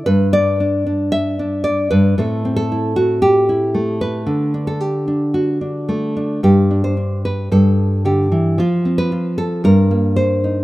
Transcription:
0.06 1.90 G2 medium
0.06 0.59 B4 loud
0.33 1.11 D5 loud
0.60 0.85 D4 soft
0.87 1.38 D4 soft
1.12 1.63 E5 loud
1.39 1.90 D4 medium
1.64 2.17 D5 loud
1.91 2.17 G2 medium
1.91 2.69 B4 loud
2.18 4.24 A2 medium
2.18 3.74 A3 medium
2.18 2.44 C4 medium
2.18 2.56 A4 medium
2.45 4.24 C4 medium
2.56 3.21 A4 medium
2.72 2.96 E4 soft
2.96 3.48 F#4 medium
3.22 4.00 G4 medium
3.49 4.24 E4 medium
3.74 4.83 A3 medium
4.01 4.67 B4 medium
4.27 6.40 D3 medium
4.54 5.06 D4 soft
4.67 4.80 A4 medium
4.80 5.34 G4 medium
5.08 5.60 D4 soft
5.34 6.43 F#4 medium
5.61 6.15 D4 soft
5.89 6.40 A3 medium
6.17 6.40 D4 soft
6.43 7.50 G2 medium
6.43 6.84 G4 medium
6.71 6.96 D4 soft
6.84 7.24 C5 medium
6.97 7.47 D4 soft
7.25 7.51 B4 medium
7.51 8.58 G2 medium
7.51 8.05 A4 medium
8.05 8.31 D3 medium
8.05 8.58 G4 medium
8.32 8.58 E3 medium
8.58 9.64 F3 medium
8.58 9.11 F4 medium
8.85 9.61 C4 soft
8.98 9.37 B4 medium
9.12 9.61 F4 soft
9.38 9.64 A4 medium
9.64 10.63 G2 medium
9.64 10.16 A#4 medium
9.91 10.63 A#3 soft
10.16 10.63 C5 medium
10.44 10.63 D#4 soft

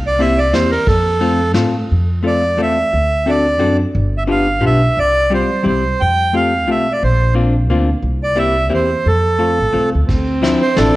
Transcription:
0.00 0.55 C2 medium
0.07 0.22 D5 medium
0.19 0.38 A#3 medium
0.19 0.38 C4 medium
0.19 0.38 E4 medium
0.19 0.38 G4 medium
0.19 0.40 E5 medium
0.19 ride soft
0.38 0.54 D5 medium
0.53 0.77 E2 medium
0.53 0.72 A#3 medium
0.53 0.72 C4 soft
0.53 0.72 E4 soft
0.53 0.72 G4 medium
0.53 0.71 C5 medium
0.53 snare medium
0.53 ride soft
0.72 0.87 A#4 medium
0.72 ride soft
0.87 1.57 F2 medium
0.87 1.52 A4 medium
0.87 kick medium
0.87 ride soft
1.21 1.40 A3 soft
1.21 1.40 C4 medium
1.21 1.40 F4 soft
1.21 1.40 A4 medium
1.21 ride soft
1.54 1.79 A2 medium
1.54 1.74 A3 medium
1.54 1.74 C4 medium
1.54 1.74 F4 medium
1.54 1.74 A4 medium
1.54 snare medium
1.54 ride soft
1.91 2.60 F2 medium
2.23 2.43 A3 soft
2.23 2.43 C4 soft
2.23 2.43 F4 soft
2.23 2.43 A4 soft
2.27 2.61 D5 medium
2.57 2.82 E2 medium
2.57 2.77 A3 soft
2.57 2.77 C4 soft
2.57 2.77 F4 soft
2.57 2.77 A4 medium
2.62 3.31 E5 medium
2.93 3.61 D2 medium
3.26 3.45 C4 soft
3.26 3.46 D4 soft
3.26 3.45 F#4 soft
3.26 3.46 A4 medium
3.26 3.77 D5 medium
3.59 3.83 F#2 medium
3.59 3.79 C4 medium
3.59 3.79 D4 soft
3.59 3.79 F#4 soft
3.59 3.79 A4 medium
3.95 4.62 G1 medium
4.18 4.23 E5 medium
4.27 4.46 B3 soft
4.27 4.46 D4 medium
4.27 4.47 F4 soft
4.27 4.47 G4 medium
4.27 4.64 F5 medium
4.61 4.84 B1 medium
4.61 4.80 B3 soft
4.61 4.80 D4 medium
4.61 4.80 F4 soft
4.61 4.80 G4 medium
4.66 4.99 E5 medium
4.97 5.41 C2 medium
4.97 5.33 D5 loud
5.30 5.49 G3 medium
5.30 5.49 C4 soft
5.30 5.49 F4 soft
5.30 5.49 G4 medium
5.34 5.65 C5 medium
5.63 5.88 C2 medium
5.63 5.83 G3 medium
5.63 5.83 C4 soft
5.63 5.83 E4 soft
5.63 5.83 G4 medium
5.63 6.01 C5 medium
6.01 6.68 F2 medium
6.01 6.35 G5 medium
6.33 6.52 A3 soft
6.33 6.52 C4 soft
6.33 6.53 F4 soft
6.33 6.52 G4 soft
6.33 6.70 F5 medium
6.67 6.90 B1 medium
6.67 6.86 A3 medium
6.67 6.86 C4 soft
6.67 6.86 F4 soft
6.67 6.87 G4 soft
6.67 6.93 E5 medium
6.93 7.03 D5 medium
7.03 7.70 A#1 medium
7.03 7.34 C5 medium
7.34 7.54 A#3 medium
7.34 7.54 C4 medium
7.34 7.54 D4 soft
7.34 7.54 F4 medium
7.70 7.92 D2 medium
7.70 7.88 A#3 medium
7.70 7.88 C4 medium
7.70 7.89 D4 medium
7.70 7.88 F4 medium
8.02 8.72 C2 medium
8.23 8.38 D5 medium
8.36 8.55 A#3 medium
8.36 8.55 C4 soft
8.36 8.55 E4 medium
8.36 8.55 G4 medium
8.36 8.73 E5 medium
8.69 8.94 E2 medium
8.69 8.89 A#3 medium
8.69 8.89 C4 soft
8.69 8.89 E4 soft
8.69 8.89 G4 medium
8.74 9.08 C5 medium
9.06 9.58 F2 medium
9.06 9.90 A4 medium
9.39 9.58 A3 soft
9.39 9.58 C4 soft
9.39 9.58 F4 soft
9.39 9.58 A4 medium
9.59 9.73 A1 medium
9.73 9.91 C2 medium
9.73 9.92 A3 medium
9.73 9.93 C4 soft
9.73 9.92 F4 soft
9.73 9.92 A4 medium
9.95 10.08 D2 medium
10.08 10.53 D2 medium
10.08 10.78 C4 medium
10.08 kick medium
10.08 ride soft
10.42 10.61 F3 medium
10.42 10.61 C4 medium
10.42 10.61 D4 medium
10.42 10.61 E4 medium
10.42 snare medium
10.42 ride soft
10.62 10.77 C5 medium
10.76 10.90 A1 medium
10.76 10.95 F3 medium
10.76 10.95 C4 medium
10.76 10.96 D4 medium
10.76 10.96 E4 medium
10.76 10.96 A4 medium
10.76 snare medium
10.76 ride soft

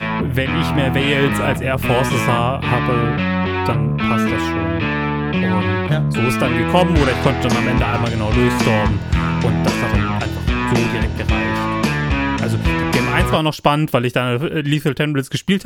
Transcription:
0.00 0.20 A1 medium
0.00 0.19 A2 loud
0.19 0.46 E1 medium
0.19 0.42 E2 medium
0.47 0.98 E1 medium
0.47 1.00 E2 loud
1.01 1.26 A1 medium
1.01 1.27 A2 loud
1.29 1.54 G#1 medium
1.29 1.55 G#2 loud
1.55 1.81 E1 medium
1.55 1.77 E2 medium
1.84 2.08 B1 loud
1.84 2.09 B2 loud
2.10 2.35 A1 medium
2.10 2.36 A2 loud
2.37 2.63 E1 medium
2.37 2.58 E2 medium
2.63 3.15 D2 medium
2.63 3.17 D3 loud
3.17 3.43 F#2 loud
3.17 3.44 F#3 loud
3.45 3.70 F#2 loud
3.45 3.71 F#3 loud
3.74 3.98 D2 medium
3.74 3.94 D3 medium
4.00 4.26 A2 medium
4.00 4.26 A3 medium
4.26 4.78 E2 medium
4.26 4.79 E3 loud
4.80 5.31 D2 medium
4.80 5.33 D3 loud
5.33 5.60 F#2 medium
5.33 5.60 F#3 loud
5.61 5.87 F#2 medium
5.61 5.87 F#3 loud
5.88 6.14 D2 medium
5.88 6.10 D3 medium
6.16 6.41 A2 medium
6.16 6.42 A3 medium
6.44 6.94 E2 medium
6.44 6.96 E3 loud
6.96 7.47 E1 medium
6.96 7.49 E2 loud
6.96 kick loud
6.96 crash medium
7.23 ride medium
7.49 7.77 A1 loud
7.49 7.77 A2 loud
7.49 snare loud
7.49 ride medium
7.49 tambourine medium
7.77 8.03 G#1 medium
7.77 8.05 G#2 loud
7.77 kick medium
7.77 ride medium
7.93 snare soft
8.06 8.31 E1 medium
8.06 8.27 E2 medium
8.06 ride medium
8.32 8.57 B1 loud
8.32 8.59 B2 loud
8.32 kick medium
8.32 ride medium
8.59 8.84 A1 medium
8.59 8.86 A2 loud
8.59 snare loud
8.59 ride loud
8.59 tambourine loud
8.86 9.11 E1 medium
8.86 9.09 E2 medium
8.86 kick medium
8.86 ride medium
9.12 9.63 E1 medium
9.12 9.67 E2 loud
9.12 kick loud
9.12 ride loud
9.41 ride medium
9.67 9.92 A1 loud
9.67 9.94 A2 loud
9.67 snare loud
9.67 ride loud
9.67 tambourine medium
9.94 10.19 G#1 loud
9.94 10.20 G#2 medium
9.94 kick medium
9.94 ride medium
10.20 10.46 E1 medium
10.20 10.42 E2 medium
10.20 ride loud
10.48 10.74 B1 loud
10.48 10.75 B2 loud
10.48 kick medium
10.48 ride medium
10.75 11.01 A1 loud
10.75 11.01 A2 loud
10.75 snare loud
10.75 ride loud
10.75 tambourine loud
11.02 11.27 E1 medium
11.02 11.24 E2 medium
11.02 kick medium
11.02 ride medium
11.16 snare soft
11.29 11.80 A1 medium
11.29 11.83 A2 loud
11.29 kick loud
11.29 ride medium
11.55 ride medium
11.83 12.09 D2 loud
11.83 12.10 D3 loud
11.83 snare loud
11.83 ride medium
11.83 tambourine medium
12.11 12.36 C#2 loud
12.11 12.37 C#3 loud
12.11 kick medium
12.11 ride medium
12.38 12.63 A1 medium
12.38 12.60 A2 medium
12.38 ride loud
12.65 12.91 E2 loud
12.65 12.92 E3 loud
12.65 kick medium
12.65 ride medium
12.93 13.37 B1 medium
12.93 13.37 B2 loud
12.93 snare loud
12.93 ride loud
12.93 tambourine loud
13.20 kick medium
13.20 ride medium

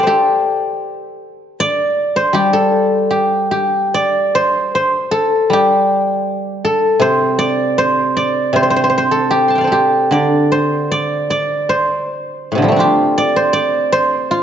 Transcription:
0.00 2.01 C5 soft
0.00 1.60 D5 soft
0.00 1.63 F5 soft
0.00 1.47 G5 soft
0.00 1.34 A5 soft
0.00 1.17 C6 soft
0.07 2.34 G4 medium
0.07 2.26 A4 soft
1.60 3.45 D5 medium
2.16 4.14 C5 medium
2.33 4.73 G3 soft
2.33 3.10 G4 medium
2.53 4.72 A4 medium
3.10 3.51 G4 medium
3.51 5.53 G4 medium
3.94 5.79 D5 medium
4.35 4.75 C5 medium
4.75 6.73 C5 medium
5.11 6.64 A4 medium
5.50 7.77 G3 soft
5.50 7.89 G4 medium
6.65 8.84 A4 medium
6.99 8.52 C3 medium
6.99 7.78 C5 medium
7.39 8.16 D5 medium
7.78 8.55 C5 medium
8.17 9.60 D5 medium
8.53 10.14 C3 medium
8.53 8.62 C5 medium
8.63 8.70 C5 medium
8.70 8.76 C5 medium
8.76 8.83 C5 medium
8.84 8.89 C5 medium
8.90 8.97 C5 medium
8.98 9.64 C5 medium
9.11 9.67 A4 medium
9.31 9.71 G4 medium
9.48 10.95 A5 soft
9.48 10.79 C6 soft
9.55 11.24 F5 soft
9.55 11.11 G5 soft
9.61 10.51 C5 soft
9.61 10.12 D5 soft
9.67 11.87 A4 soft
9.72 12.07 G4 medium
10.11 12.41 D3 soft
10.11 10.91 D5 medium
10.52 11.69 C5 medium
10.91 11.30 D5 medium
11.30 13.15 D5 medium
11.69 13.36 C5 medium
12.52 12.70 A2 soft
12.52 12.82 C3 soft
12.58 12.78 D3 soft
12.62 12.86 F3 soft
12.62 12.85 G3 soft
12.68 14.42 A3 soft
12.68 14.42 C4 soft
12.76 14.42 D4 soft
12.76 14.30 F4 soft
12.76 14.42 G4 medium
13.18 13.53 D5 medium
13.36 13.92 C5 medium
13.53 14.42 D5 medium
13.92 14.42 C5 medium
14.31 14.42 F4 medium

